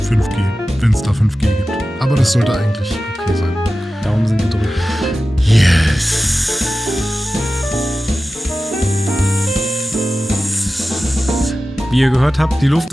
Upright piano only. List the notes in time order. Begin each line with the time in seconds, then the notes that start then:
0.20 G3 A#3 D4 F4 A4
0.93 F#3 A#3 C#4 E4 G#4
1.68 F#3 A#3 C#4 E4 G#4
2.41 G#3 A#3 C4 D#4 F4
3.28 G#3 A#3 C4 D#4 G4
5.01 A3 C4 D#4 F4 G4
5.50 A#3 C4 D4 F4 A4
6.86 G#3 C4 D#4 F4 G4
7.72 A#3 C4 D4 F4 G#4
8.71 A#3 C4 D#4 F4 G4
9.07 A#3 C4 D#4 F4 G4
9.94 A3 C4 D#4 G4 A4
11.28 A#3 C4 D4 F4 A#4
11.41 A3 C4 D4
11.80 A#5
12.03 G#5
12.16 A5
12.39 A#5
12.52 G5
12.76 F#5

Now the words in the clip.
5G, wenn es da 5G gibt. Aber das Ja. sollte eigentlich okay sein. Daumen sind gedrückt. Yes. Wie ihr gehört habt, die Luft